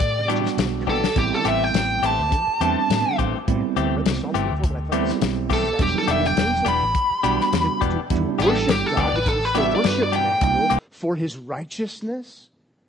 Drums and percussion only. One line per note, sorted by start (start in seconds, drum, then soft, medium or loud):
0.00 kick loud
0.00 closed hi-hat medium
0.30 closed hi-hat medium
0.46 snare soft
0.58 snare medium
0.58 closed hi-hat medium
0.87 kick medium
1.04 snare medium
1.16 kick loud
1.16 closed hi-hat medium
1.45 closed hi-hat medium
1.74 snare loud
1.74 closed hi-hat medium
2.03 closed hi-hat medium
2.32 kick loud
2.32 closed hi-hat medium
2.61 closed hi-hat medium
2.90 snare medium
2.90 closed hi-hat medium
3.19 kick medium
3.19 closed hi-hat medium
3.48 kick loud
3.48 closed hi-hat medium
3.77 closed hi-hat soft
4.06 snare loud
4.06 closed hi-hat medium
4.35 closed hi-hat medium
4.64 kick loud
4.64 closed hi-hat medium
4.92 closed hi-hat medium
5.09 snare soft
5.21 snare loud
5.21 closed hi-hat medium
5.50 kick medium
5.50 closed hi-hat medium
5.79 kick loud
5.79 closed hi-hat medium
6.08 closed hi-hat medium
6.25 snare soft
6.37 snare loud
6.37 closed hi-hat medium
6.66 closed hi-hat medium
6.95 kick loud
6.95 closed hi-hat medium
7.24 closed hi-hat medium
7.41 snare soft
7.53 snare medium
7.53 closed hi-hat medium
7.82 kick medium
7.82 closed hi-hat medium
8.10 kick loud
8.10 closed hi-hat medium
8.40 closed hi-hat medium
8.69 snare medium
8.69 closed hi-hat medium
8.97 kick medium
8.97 closed hi-hat medium
9.26 kick loud
9.26 closed hi-hat medium
9.55 closed hi-hat medium
9.84 snare loud
9.84 closed hi-hat medium
10.13 closed hi-hat medium
10.41 kick loud
10.41 closed hi-hat medium
10.70 closed hi-hat medium